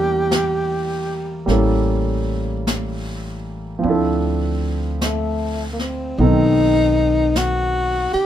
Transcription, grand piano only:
Already playing: G3 A#3 D4 E4 A#4
1.46 G3 A#3 C#4 E4
1.51 A4
3.79 F3 C4
3.84 D4 E4
3.90 A4
6.20 D#3 B3 C4 D#4 A4

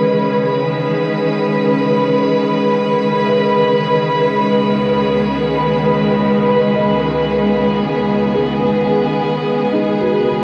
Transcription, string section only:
Already playing: D#3 E3 G#3 C#4 B4
4.19 C#2
4.65 B3
5.12 G#4

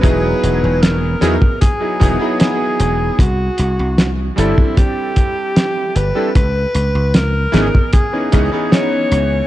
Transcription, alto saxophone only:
0.04 B4
0.82 A#4
1.61 G#4
2.41 G#4
3.20 F#4
4.38 E4
4.77 G4
5.96 B4
6.36 B4
7.15 A#4
7.93 G#4
8.72 C#5

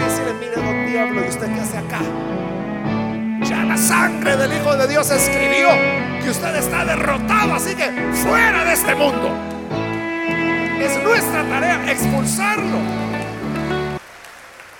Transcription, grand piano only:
0.00 A1 A2 C3 E3 A3 E4
0.55 A1 A2 C#3 A3 B3 E4
1.11 E1 E2 C#3 A3 B3 E4
1.98 A1 A2 C#3 A3 B3 E4
2.84 A1 A2 D3 F#3 A3 F#4
3.39 A1 A2 D3 F#3 A3
3.43 F#4
4.25 A1 A2 D3 F#3 A3 F#4
4.91 G#1
4.98 A1
5.05 A#1
5.11 B1 B2 D3 F#3 B3 F#4
5.67 F#1 F#2 D3 F#3 B3 F#4
6.54 B1 B2 D3 F#3 B3
6.58 F#4
7.41 E2 E3 G#3 B3 G#4
7.97 B1 B2 E3 G#3 B3 G#4
8.82 E2 E3 G#3 B3
8.87 G#4
9.70 A1 A2 E3 A3 C#4 A4
10.26 E1 E2 E3 A3 C#4 A4
11.12 A1 A2 E3 A3 C#4 A4
11.99 D2 D3 F#3 A3 D4 A4
12.54 A1 A2 F#3 A3 D4 A4
13.41 D2 D3 F#3 A3 D4 A4

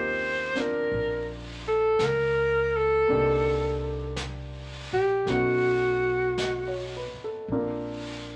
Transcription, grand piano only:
Already playing: A#3 C4 D#4 F4 G4
0.55 C4 D4 F4
3.07 A#3 C4 D4
3.12 D#4 G4
5.26 A3 B3 C#4
5.30 D#4 F#4
6.39 D#5
6.68 C#5
6.97 B4
7.24 A4
7.51 A#3 C4 D4 F4 A#4

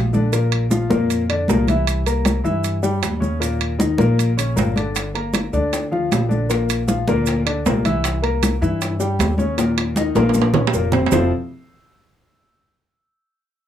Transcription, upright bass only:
Already playing: A#1
0.91 F2
1.49 C2
2.45 G2
3.02 D#2
3.99 A#1
4.57 G1
5.53 D2
6.11 A#1
7.08 D2
7.66 C2
8.62 G2
9.19 D#2
10.16 A#1
10.74 F1
11.12 F1

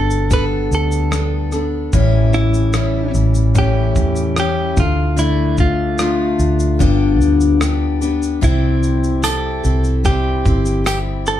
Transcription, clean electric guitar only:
Already playing: A4
0.33 B4
0.75 A4
2.34 E4
3.58 G4
4.40 G4
4.80 F4
5.19 E4
5.60 F4
8.44 E4
9.24 A4
10.06 G4
10.87 G4
11.28 A4

